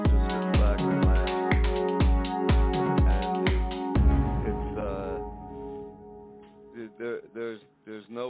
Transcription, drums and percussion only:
0.05 kick loud
0.05 closed hi-hat medium
0.30 closed hi-hat medium
0.30 open hi-hat loud
0.42 closed hi-hat soft
0.54 kick loud
0.54 snare loud
0.54 closed hi-hat medium
0.67 closed hi-hat soft
0.78 closed hi-hat medium
0.78 open hi-hat medium
0.78 mid tom medium
0.91 mid tom medium
1.03 kick loud
1.03 closed hi-hat medium
1.15 snare soft
1.27 snare loud
1.27 closed hi-hat medium
1.27 open hi-hat medium
1.51 finger snap loud
1.51 kick loud
1.51 closed hi-hat medium
1.64 snare loud
1.64 closed hi-hat medium
1.76 open hi-hat medium
1.89 closed hi-hat medium
2.00 kick loud
2.00 snare loud
2.00 closed hi-hat medium
2.25 closed hi-hat medium
2.25 open hi-hat loud
2.49 kick loud
2.49 snare loud
2.49 closed hi-hat medium
2.73 closed hi-hat medium
2.73 open hi-hat medium
2.73 mid tom medium
2.86 mid tom medium
2.98 kick loud
2.98 closed hi-hat medium
3.10 snare soft
3.22 closed hi-hat medium
3.22 open hi-hat loud
3.35 closed hi-hat soft
3.47 finger snap loud
3.47 kick loud
3.47 snare loud
3.47 closed hi-hat medium
3.71 open hi-hat medium
3.95 kick loud

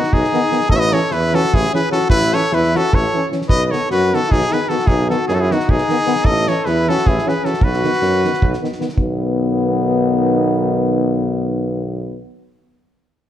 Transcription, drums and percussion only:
0.03 snare soft
0.13 kick medium
0.24 snare soft
0.34 snare soft
0.52 snare soft
0.61 snare soft
0.69 kick medium
0.93 snare soft
1.11 snare soft
1.34 snare soft
1.45 snare soft
1.54 kick loud
1.65 snare soft
1.75 snare soft
1.92 snare soft
2.01 snare soft
2.10 kick loud
2.22 snare soft
2.34 snare soft
2.52 snare soft
2.63 snare soft
2.75 snare soft
2.93 kick loud
3.32 snare soft
3.42 snare soft
3.49 kick loud
3.73 snare soft
3.91 snare soft
4.14 snare soft
4.23 snare soft
4.32 kick medium
4.41 snare soft
4.53 snare soft
4.70 snare soft
4.79 snare soft
4.87 kick loud
5.10 snare soft
5.28 snare soft
5.51 snare soft
5.60 snare soft
5.69 kick medium
5.78 snare soft
5.89 snare soft
6.07 snare soft
6.16 snare soft
6.25 kick loud
6.47 snare soft
6.66 snare soft
6.89 snare soft
6.98 snare soft
7.07 kick loud
7.18 snare soft
7.29 snare soft
7.45 snare soft
7.54 snare soft
7.61 kick loud
7.73 snare soft
7.84 snare soft
7.93 snare soft
8.02 snare soft
8.24 snare soft
8.33 snare soft
8.42 kick loud
8.53 snare soft
8.64 snare soft
8.72 snare soft
8.81 snare soft
8.89 snare soft
8.97 kick medium

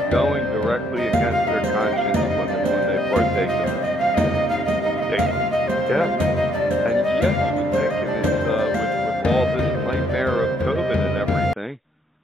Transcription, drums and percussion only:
0.11 frame drum medium
0.29 frame drum soft
0.63 frame drum medium
0.80 frame drum soft
1.13 riq medium
1.13 frame drum medium
1.30 frame drum soft
1.47 riq soft
1.64 riq medium
1.64 frame drum medium
1.80 riq soft
2.14 riq medium
2.14 frame drum medium
2.32 frame drum soft
2.48 riq soft
2.48 frame drum soft
2.65 riq medium
2.65 frame drum medium
2.82 riq soft
3.16 riq medium
3.16 frame drum medium
3.50 riq soft
3.50 frame drum soft
3.66 riq soft
3.66 frame drum medium
3.85 riq soft
4.17 riq medium
4.17 frame drum medium
4.34 riq soft
4.34 frame drum soft
4.51 riq soft
4.68 riq medium
4.68 frame drum medium
4.85 frame drum soft
5.02 frame drum soft
5.19 riq medium
5.19 frame drum medium
5.36 frame drum soft
5.53 riq soft
5.53 frame drum soft
5.69 riq medium
5.69 frame drum medium
5.86 riq soft
6.20 riq medium
6.20 frame drum medium
6.38 frame drum soft
6.54 riq soft
6.54 frame drum soft
6.71 riq soft
6.71 frame drum medium
6.88 riq soft
7.22 riq medium
7.22 frame drum medium
7.40 frame drum soft
7.56 riq soft
7.56 frame drum soft
7.73 riq soft
7.73 frame drum medium
7.90 riq soft
8.24 riq medium
8.24 frame drum medium
8.41 riq soft
8.58 riq soft
8.74 riq soft
8.74 frame drum medium
8.92 riq soft
9.09 frame drum soft
9.25 frame drum loud
9.59 frame drum medium
9.93 frame drum medium
10.27 frame drum medium
10.60 frame drum medium
10.94 frame drum medium
11.28 frame drum medium

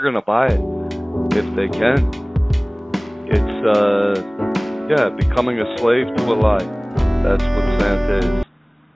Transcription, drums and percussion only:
0.49 kick loud
0.49 closed hi-hat medium
0.91 closed hi-hat medium
1.31 finger snap medium
1.31 snare loud
1.31 closed hi-hat medium
1.73 closed hi-hat medium
1.97 kick medium
1.97 closed hi-hat soft
2.13 closed hi-hat medium
2.36 kick medium
2.50 kick medium
2.50 closed hi-hat medium
2.94 finger snap medium
2.94 snare medium
2.94 closed hi-hat medium
3.32 kick loud
3.32 closed hi-hat medium
3.75 closed hi-hat medium
4.15 closed hi-hat medium
4.55 finger snap medium
4.55 snare loud
4.55 closed hi-hat medium
4.97 closed hi-hat medium
5.21 kick medium
5.21 closed hi-hat soft
5.37 closed hi-hat medium
5.78 closed hi-hat medium
6.18 finger snap medium
6.18 snare medium
6.18 closed hi-hat medium
6.42 kick medium
6.59 closed hi-hat medium
6.97 kick loud
6.97 closed hi-hat medium
7.40 closed hi-hat medium
7.80 finger snap medium
7.80 snare loud
7.80 closed hi-hat medium
8.22 closed hi-hat medium

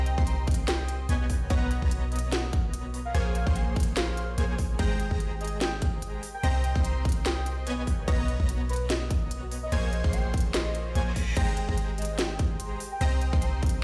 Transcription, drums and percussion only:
0.06 closed hi-hat medium
0.18 kick loud
0.27 closed hi-hat medium
0.47 kick loud
0.47 closed hi-hat medium
0.51 closed hi-hat medium
0.54 closed hi-hat medium
0.68 snare loud
0.68 closed hi-hat medium
0.88 closed hi-hat medium
1.09 closed hi-hat medium
1.30 kick medium
1.30 open hi-hat medium
1.50 kick loud
1.50 closed hi-hat medium
1.71 closed hi-hat medium
1.82 kick medium
1.91 closed hi-hat medium
2.12 closed hi-hat medium
2.16 closed hi-hat medium
2.19 closed hi-hat medium
2.32 snare loud
2.32 closed hi-hat medium
2.53 kick loud
2.53 closed hi-hat medium
2.74 closed hi-hat medium
2.94 open hi-hat medium
3.15 closed hi-hat medium
3.35 closed hi-hat medium
3.47 kick loud
3.56 closed hi-hat medium
3.76 kick loud
3.76 closed hi-hat soft
3.80 closed hi-hat medium
3.83 closed hi-hat medium
3.97 snare loud
3.97 closed hi-hat medium
4.17 closed hi-hat medium
4.38 closed hi-hat medium
4.58 kick medium
4.58 open hi-hat medium
4.79 kick loud
4.79 closed hi-hat medium
4.79 crash soft
5.00 closed hi-hat medium
5.11 kick medium
5.20 closed hi-hat medium
5.41 closed hi-hat soft
5.45 closed hi-hat medium
5.48 closed hi-hat medium
5.61 snare loud
5.61 closed hi-hat medium
5.82 kick loud
5.82 closed hi-hat medium
6.02 closed hi-hat medium
6.23 open hi-hat medium
6.43 closed hi-hat medium
6.43 crash soft
6.64 closed hi-hat medium
6.75 kick loud
6.85 closed hi-hat medium
7.05 kick loud
7.05 closed hi-hat soft
7.09 closed hi-hat medium
7.12 closed hi-hat medium
7.26 snare loud
7.26 closed hi-hat medium
7.46 closed hi-hat medium
7.67 closed hi-hat medium
7.87 kick medium
7.87 open hi-hat medium
8.08 kick loud
8.08 closed hi-hat medium
8.08 crash soft
8.28 closed hi-hat medium
8.40 kick medium
8.49 closed hi-hat medium
8.69 closed hi-hat soft
8.73 closed hi-hat medium
8.76 closed hi-hat medium
8.90 snare loud
8.90 closed hi-hat medium
9.11 kick loud
9.11 closed hi-hat medium
9.31 closed hi-hat medium
9.52 open hi-hat loud
9.72 closed hi-hat medium
9.72 crash soft
9.93 closed hi-hat medium
10.04 kick loud
10.13 closed hi-hat medium
10.34 kick loud
10.34 closed hi-hat medium
10.38 closed hi-hat medium
10.40 closed hi-hat medium
10.54 snare loud
10.54 closed hi-hat medium
10.75 closed hi-hat medium
10.95 closed hi-hat medium
11.16 kick medium
11.16 open hi-hat loud
11.37 kick loud
11.37 closed hi-hat medium
11.37 crash medium
11.37 crash soft
11.57 closed hi-hat medium
11.69 kick medium
11.78 closed hi-hat medium
11.98 closed hi-hat medium
12.02 closed hi-hat medium
12.05 closed hi-hat medium
12.19 snare loud
12.19 closed hi-hat medium
12.39 kick loud
12.39 closed hi-hat medium
12.60 closed hi-hat medium
12.80 open hi-hat loud
13.01 closed hi-hat medium
13.01 crash soft
13.21 closed hi-hat medium
13.33 kick loud
13.42 closed hi-hat medium
13.63 kick loud
13.63 closed hi-hat medium
13.66 closed hi-hat medium
13.69 closed hi-hat medium

